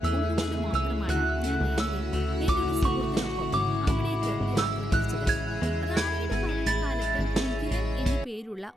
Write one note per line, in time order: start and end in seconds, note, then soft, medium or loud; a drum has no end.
0.00 0.70 E2 medium
0.00 8.25 C#3 medium
0.00 1.09 E3 medium
0.00 1.43 A3 medium
0.00 0.73 C#4 medium
0.00 6.62 E4 medium
0.00 0.37 G#4 medium
0.00 1.05 G#4 medium
0.00 1.05 E5 medium
0.04 0.70 E6 medium
0.04 closed hi-hat medium
0.38 1.08 G#4 medium
0.38 snare loud
0.38 closed hi-hat medium
0.38 tambourine medium
0.73 1.06 C#2 medium
0.73 1.78 C#4 medium
0.73 1.10 E6 medium
0.73 closed hi-hat soft
1.08 1.58 D2 loud
1.08 3.85 F#4 medium
1.08 3.17 F#4 medium
1.08 3.85 F#5 medium
1.08 1.81 F#6 loud
1.08 closed hi-hat medium
1.43 2.13 A3 medium
1.43 closed hi-hat medium
1.61 2.10 C#2 loud
1.78 2.48 C#4 medium
1.78 2.51 E6 medium
1.78 snare loud
1.78 closed hi-hat medium
1.78 tambourine medium
2.13 2.84 D2 medium
2.13 2.83 A3 medium
2.13 closed hi-hat medium
2.48 3.52 C#4 medium
2.48 2.84 D6 medium
2.48 kick medium
2.48 closed hi-hat medium
2.83 3.49 A1 loud
2.83 4.22 A3 medium
2.83 3.56 C#6 medium
2.83 kick medium
2.83 closed hi-hat medium
3.17 3.87 F#4 medium
3.17 snare loud
3.17 closed hi-hat medium
3.17 tambourine medium
3.52 3.86 G#1 medium
3.52 4.56 C#4 medium
3.52 4.61 D6 medium
3.52 closed hi-hat soft
3.87 4.37 A1 loud
3.87 5.96 E4 medium
3.87 8.25 G#4 medium
3.87 6.64 E5 medium
3.87 kick loud
3.87 closed hi-hat medium
4.22 4.91 G#3 medium
4.22 closed hi-hat medium
4.40 4.90 G#1 medium
4.57 5.26 C#4 medium
4.57 4.94 E6 loud
4.57 snare loud
4.57 closed hi-hat medium
4.57 tambourine medium
4.91 5.58 A1 loud
4.91 5.61 G#3 medium
4.91 5.29 F#6 loud
4.91 kick medium
4.91 closed hi-hat medium
5.26 6.31 C#4 medium
5.26 5.94 G#6 loud
5.26 kick medium
5.26 closed hi-hat medium
5.61 6.28 E2 loud
5.61 7.00 G#3 medium
5.61 closed hi-hat medium
5.96 6.66 E4 medium
5.96 6.69 G#6 loud
5.96 snare loud
5.96 closed hi-hat medium
5.96 tambourine medium
6.31 6.65 G#1 loud
6.31 6.49 B3 medium
6.31 closed hi-hat soft
6.49 6.73 C#4 medium
6.66 7.16 A1 loud
6.66 8.25 E4 medium
6.66 8.25 C#5 medium
6.66 8.25 E5 medium
6.66 8.25 A6 loud
6.66 closed hi-hat medium
7.01 7.70 G#3 medium
7.01 closed hi-hat medium
7.19 7.69 G#1 medium
7.36 8.05 C#4 medium
7.36 snare loud
7.36 closed hi-hat medium
7.36 tambourine medium
7.71 8.25 A1 medium
7.71 8.25 G#3 medium
7.71 closed hi-hat soft
8.05 8.25 C#4 medium
8.05 kick medium
8.05 closed hi-hat medium